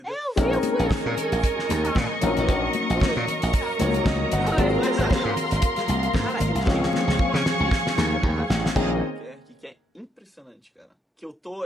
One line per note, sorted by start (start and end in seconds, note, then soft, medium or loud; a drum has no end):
0.36 0.56 A#1 loud
0.36 2.18 G#3 medium
0.36 2.18 C4 medium
0.36 2.19 C#4 medium
0.36 2.19 D#4 medium
0.36 2.20 A#4 medium
0.36 2.19 A#4 medium
0.36 4.54 D#5 medium
0.36 2.21 G#5 medium
0.36 4.54 C#6 medium
0.36 kick loud
0.36 closed hi-hat medium
0.36 muted conga soft
0.53 closed hi-hat soft
0.63 closed hi-hat medium
0.63 muted conga soft
0.63 high conga medium
0.79 0.87 A#1 medium
0.79 closed hi-hat soft
0.90 kick medium
0.90 snare loud
0.90 high conga medium
1.06 1.14 A#2 medium
1.17 closed hi-hat medium
1.17 low conga medium
1.32 1.40 A#1 medium
1.32 closed hi-hat soft
1.43 kick loud
1.43 closed hi-hat medium
1.59 snare soft
1.69 1.89 D#2 medium
1.69 closed hi-hat medium
1.69 high conga medium
1.85 closed hi-hat soft
1.95 2.06 A#2 medium
1.95 kick medium
1.95 snare medium
1.95 high conga medium
2.21 2.33 A#1 medium
2.21 2.29 F3 medium
2.21 3.76 A#3 medium
2.21 3.77 C#4 medium
2.21 3.77 D#4 medium
2.21 6.63 A#4 medium
2.21 3.77 A#4 medium
2.21 6.63 A#5 medium
2.21 closed hi-hat medium
2.21 high conga medium
2.21 low conga medium
2.27 3.78 F#3 medium
2.37 2.49 A1 medium
2.37 closed hi-hat soft
2.49 2.67 A#1 loud
2.49 kick loud
2.49 closed hi-hat medium
2.73 closed hi-hat medium
2.73 muted conga soft
2.73 high conga medium
2.90 2.98 A#1 loud
2.90 closed hi-hat soft
3.00 kick loud
3.00 snare loud
3.00 muted conga soft
3.00 high conga medium
3.17 3.24 A#2 loud
3.27 closed hi-hat medium
3.27 low conga medium
3.42 3.51 A#1 loud
3.42 closed hi-hat soft
3.53 kick loud
3.53 closed hi-hat medium
3.53 muted conga soft
3.79 3.99 C#2 medium
3.79 4.56 F#3 medium
3.79 4.56 A#3 soft
3.79 4.58 C#4 soft
3.79 4.58 D#4 soft
3.79 4.59 A#4 medium
3.79 4.04 C#5 medium
3.79 closed hi-hat medium
3.79 muted conga soft
3.79 high conga medium
3.94 closed hi-hat soft
4.06 4.24 C#2 medium
4.06 4.31 D#5 medium
4.06 kick loud
4.06 snare loud
4.06 muted conga soft
4.06 high conga medium
4.32 4.51 G1 medium
4.32 4.57 F#5 medium
4.32 closed hi-hat medium
4.32 muted conga soft
4.32 high conga medium
4.32 low conga medium
4.47 closed hi-hat soft
4.57 4.77 G#1 loud
4.57 6.62 F#3 medium
4.57 6.63 A#3 medium
4.57 6.63 C4 medium
4.57 6.64 F4 medium
4.57 6.64 G#4 medium
4.57 8.72 F5 medium
4.57 6.65 C6 medium
4.57 kick loud
4.57 closed hi-hat medium
4.83 closed hi-hat medium
4.83 muted conga soft
4.83 high conga medium
4.98 5.07 G#1 medium
4.98 closed hi-hat soft
5.10 kick loud
5.10 snare loud
5.10 muted conga soft
5.10 high conga medium
5.25 5.33 G#2 loud
5.36 closed hi-hat medium
5.36 low conga medium
5.51 5.60 G#1 medium
5.51 closed hi-hat medium
5.61 kick loud
5.61 closed hi-hat medium
5.61 muted conga soft
5.76 snare soft
5.76 closed hi-hat soft
5.88 6.07 C2 medium
5.88 closed hi-hat medium
5.88 muted conga soft
5.88 high conga medium
6.03 closed hi-hat soft
6.14 6.25 G#2 medium
6.14 kick medium
6.14 snare loud
6.14 muted conga soft
6.14 high conga medium
6.29 closed hi-hat soft
6.40 6.51 G#1 medium
6.40 closed hi-hat medium
6.40 muted conga soft
6.40 high conga medium
6.40 low conga medium
6.55 6.67 C2 medium
6.55 closed hi-hat soft
6.66 6.86 C#2 loud
6.66 8.72 F3 medium
6.66 8.72 G#3 medium
6.66 8.72 C4 medium
6.66 8.73 C#4 medium
6.66 8.74 G#4 medium
6.66 8.73 G#4 medium
6.66 8.73 G#5 medium
6.66 8.73 C#6 medium
6.66 kick loud
6.66 snare medium
6.66 muted conga soft
6.83 snare soft
6.93 snare medium
6.93 muted conga soft
6.93 high conga medium
7.08 7.16 C#2 medium
7.08 snare medium
7.19 muted slap bass stroke soft
7.19 kick medium
7.19 muted conga soft
7.19 high conga medium
7.34 7.42 C#3 loud
7.34 snare medium
7.46 snare medium
7.46 low conga medium
7.60 7.68 C#2 medium
7.60 high conga medium
7.71 kick loud
7.71 snare medium
7.87 snare medium
7.98 8.16 D#2 medium
7.98 snare medium
7.98 muted conga soft
7.98 high conga medium
8.23 8.42 D#2 medium
8.23 kick loud
8.23 muted conga soft
8.23 high conga medium
8.50 8.68 A1 medium
8.50 snare loud
8.50 high conga medium
8.50 low conga medium
8.66 snare medium
8.76 9.01 A#1 loud
8.76 9.00 D#3 medium
8.76 9.01 A#3 medium
8.76 9.01 C4 medium
8.76 9.01 C#4 medium
8.76 9.00 G#4 medium
8.76 9.01 G#4 medium
8.76 9.01 C5 medium
8.76 9.01 C#5 medium
8.76 9.01 D#5 medium
8.76 kick loud
8.76 crash medium
8.76 high conga medium